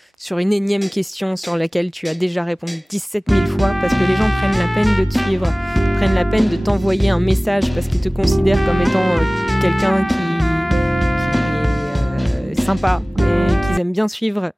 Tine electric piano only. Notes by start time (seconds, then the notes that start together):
3.27 G3 A#3 D4 F4 G4
5.74 G3 A#3 D4 F4 G4
8.21 G3 C4 D#4 F4 G4
8.31 G4
10.69 G3 C4 D#4 F4 C5
13.16 G3 A#3 D4 F4 G4